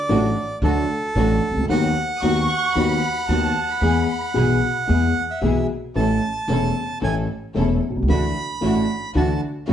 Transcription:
Already playing: bandoneon D5
0.09 upright piano A1 A2 F#3 A3 D4 A4, upright bass A1, string section A3 D4 F#4
0.62 upright bass D2, upright piano D2 D3 F#3 A3 D4 A4, string section A3 D4 F#4, bandoneon A4
1.15 upright bass A1, upright piano A1 A2 F#3 A3 D4 A4, string section A3 D4 F#4
1.50 upright piano C2, upright bass C2
1.56 upright bass C#2, upright piano C#2
1.62 upright piano D2, upright bass D2
1.69 upright bass D#2, upright piano D#2 D#3 F#3 B3 F#4, string section B3 D#4 F#4, bandoneon F#5
2.16 violin section D#6
2.22 upright bass D#2, upright piano D#2 D#3 F#3 B3 F#4, string section B3 D#4 F#4, violin section C#6
2.74 upright bass D#2, upright piano D#2 D#3 F#3 B3 F#4, string section B3 D#4 F#4, violin section B5
3.29 upright bass D#2, upright piano D#2 D#3 F#3 B3 F#4, string section B3 D#4 F#4, violin section A5
3.69 violin section B5
3.81 upright bass E2, upright piano E2 E3 G#3 B3 G#4, string section B3 E4 G#4
4.34 upright piano B1 B2 E3 G#3 B3 G#4, upright bass B1, string section B3 E4 G#4
4.87 upright piano E2 E3 G#3 B3 G#4, upright bass E2, string section B3 E4 G#4
5.31 bandoneon E5
5.41 upright bass B1, upright piano B1 B2 E3 G#3 B3 G#4, string section B3 E4 G#4
5.95 upright bass A1, upright piano A1 A2 E3 A3 C#4 A4, string section C#4 E4 A4, bandoneon A5
6.48 upright bass E1, upright piano E1 E2 E3 A3 C#4 A4, string section C#4 E4 A4
7.02 upright piano A1 A2 E3 A3 C#4 A4, upright bass A1, string section C#4 E4 A4, bandoneon G#5
7.54 upright piano E1 E2 E3 A3 C#4 A4, upright bass E1, string section C#4 E4 A4
7.90 upright piano B1, upright bass B1
7.96 upright bass C2, upright piano C2
8.02 upright piano C#2, upright bass C#2
8.08 upright piano D2 D3 E3 A3 D4 F#4, upright bass D2, string section D4 E4 F#4, bandoneon B5
8.61 upright piano A1 A2 E3 A3 D4 F#4, upright bass A1, string section D4 E4 F#4
9.15 upright piano D2 D3 E3 A3 D4 F#4, upright bass D2, string section D4 E4 F#4, bandoneon A5
9.67 upright piano A1 A2 E3 A3 D4 F#4, upright bass A1, string section D4 E4 F#4

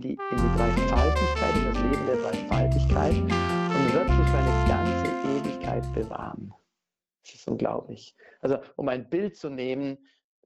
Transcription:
0.19 trumpet G4
0.37 upright bass F1, grand piano F3 F4, high conga, long guiro, maracas
0.58 trumpet A4, high conga, maracas
0.76 grand piano C4 C5, trumpet C5, high conga, short guiro, claves, maracas
0.95 upright bass D2, grand piano F#4 F#5, trumpet D5, high conga, short guiro, maracas
1.15 trumpet C5, high conga, long guiro, claves, maracas
1.35 grand piano A3 A4, trumpet A4, high conga
1.55 upright bass G1, high conga, short guiro, maracas
1.74 grand piano D4 D5, trumpet G4, short guiro, maracas
1.93 high conga, long guiro, claves, maracas
2.13 grand piano A#3 A#4, high conga
2.33 grand piano D4 D5, high conga, short guiro, maracas
2.51 upright bass C2, grand piano E4 E5, short guiro, claves, maracas
2.72 high conga, long guiro, maracas
2.91 upright bass E2, grand piano G3 G4, high conga
3.10 upright bass F2, high conga, short guiro, maracas
3.29 grand piano F3 F4, trumpet G4, high conga, short guiro, claves, maracas
3.49 grand piano F3 F4, high conga, long guiro, maracas
3.70 trumpet A4, high conga
3.88 grand piano C4 C5, high conga, short guiro, claves, maracas
4.07 upright bass C2, grand piano F4 F5, trumpet F4, high conga, short guiro, maracas
4.27 high conga, long guiro, claves, maracas
4.46 grand piano A3 A4, high conga, maracas
4.66 upright bass F2, high conga, short guiro, maracas
4.85 grand piano C4 C5, short guiro, maracas
5.05 high conga, long guiro, claves, maracas
5.25 grand piano A3 A4, high conga
5.44 grand piano C4 C5, high conga, short guiro, maracas
5.63 upright bass C2, grand piano F4 F5, short guiro, claves, maracas
5.83 high conga, long guiro, maracas
6.02 upright bass E2, grand piano A3 A4, high conga, maracas
6.22 upright bass F2, high conga, short guiro, maracas
6.41 grand piano F3 F4, high conga, short guiro, claves, maracas

